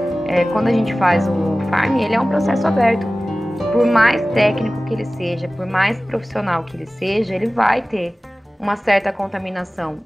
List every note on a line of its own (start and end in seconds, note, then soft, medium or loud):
0.00 1.03 F2 medium
0.00 0.11 F3 soft
0.00 0.31 F4 medium
0.00 0.32 D5 medium
0.11 1.08 D#3 soft
0.36 0.60 F3 medium
0.36 1.05 F4 medium
0.36 1.05 C5 medium
0.60 1.08 C3 soft
0.85 1.08 G#3 soft
1.10 2.59 G2 medium
1.10 1.80 C4 medium
1.10 1.81 G4 medium
1.34 1.84 D#3 soft
1.59 1.84 D3 soft
1.85 2.63 D#3 medium
1.85 2.36 D#4 medium
1.85 2.40 A#4 medium
2.10 2.63 G3 soft
2.36 2.45 C4 soft
2.44 2.63 C4 soft
2.44 2.63 G#4 medium
2.65 4.32 G2 medium
2.65 3.55 B3 soft
2.65 3.55 G4 medium
2.94 3.59 F3 soft
3.27 3.60 D#3 soft
3.60 4.62 F3 soft
3.60 4.43 F4 soft
3.60 4.55 D5 medium
3.93 4.61 D3 soft
4.30 7.57 C3 soft
4.30 4.49 B3 soft
4.44 7.68 D#4 soft
4.49 7.74 G4 soft
4.55 4.60 C5 soft
4.61 7.85 D#5 soft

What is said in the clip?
é, quando a gente faz o farm, ele é um processo aberto. Por mais técnico que ele seja, por mais profissional que ele seja, ele vai ter uma certa contaminação.